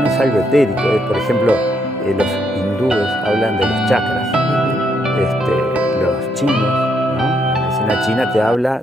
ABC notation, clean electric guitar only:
X:1
M:3/4
L:1/8
Q:1/4=84
K:Clyd
V:1 name="Clean electric guitar"
e2 d c2 z | d2 f g f f | e2 d c2 z | e2 g a f2 |]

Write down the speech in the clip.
no es algo etérico, es, por ejemplo, eh, los hindúes hablan de los chakras. este, los chinos, ¿no? La medicina china te habla